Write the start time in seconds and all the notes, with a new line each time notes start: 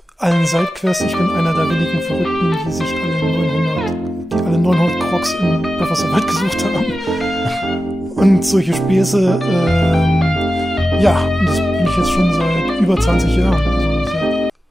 0.32 C5
0.59 D5
0.87 D#5
1.00 F2 A3 C4 D#4 G4
1.14 D5
1.53 F2 A3 C4 D#4 G4
1.70 C5
2.10 F2 A3 C4 D#4 G4
2.25 G4
2.52 A4
2.66 F2 A3 C4 D#4 G4
2.81 C5
3.21 F2 A3 C4 D#4 A4
3.76 F2 A3 C4 D#4 F4
4.31 F2 A3 C4 D#4 G4
4.73 C5
4.87 F2 A3 C4 D#4 F4
5.01 D5
5.26 D#5
5.42 F2 A3 C4 D#4 G4
5.65 D#5
5.83 D5
5.98 F2 A3 C4 D#4 G4
6.37 C5
6.52 F2 A3 C4 D#4 F4
6.94 A#4
7.07 F2 A3 C4 D#4 A4
7.21 F5
7.62 F2 A3 C4 D#4 G4
8.17 F2 A3 C4 D#4 G4
8.72 C3 A#3 D4 E4 G4
9.27 C3 A#3 D4 E4 G4
9.41 D5
9.67 F1 F5
9.81 A3 C4 D#4 G4
9.94 G5
10.22 F5
10.36 A3 C4 D#4 G4
10.77 F1 D#5
10.92 A3 C4 D#4 G4
11.05 F1
11.47 A3 C4 D#4 G4
11.87 A#1 D5
12.00 G#3 C4 D4 F4
12.41 C5
12.55 G#3 C4 D4 F4
12.70 D5
12.97 A#1 A#4
13.10 G#3 C4 D4 F4
13.25 A#1
13.53 D5
13.65 G#3 C4 D4 F4
14.07 F1 D#5
14.21 A3 C4 D#4 G4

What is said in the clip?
allen Sidequests. Ich bin einer der wenigen Verrückten, die sich alle 900, die alle 900 Crocs in Breath of the Wild gesucht haben. Und solche Späße, ähm, ja, und das bin ich jetzt schon seit über 20 Jahren, also seit